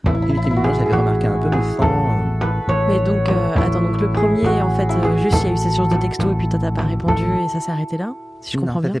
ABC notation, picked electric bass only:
X:1
M:6/8
L:1/8
Q:3/8=68
K:none
V:1 name="Picked electric bass" clef=bass
A,,,3 A,,,3 | A,,,3 A,,,3 | A,,,3 A,,,3 | A,,,3 A,,,3 |
A,,, z4 z |]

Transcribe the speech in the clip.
il était mignon, j'avais remarqué un peu, mais sans. Mais donc, attends, donc le premier, en fait, juste il y a eu cet échange de texto et puis toi t'as pas répondu et ça s'est arrêté là? Si je non, comprends ça bien.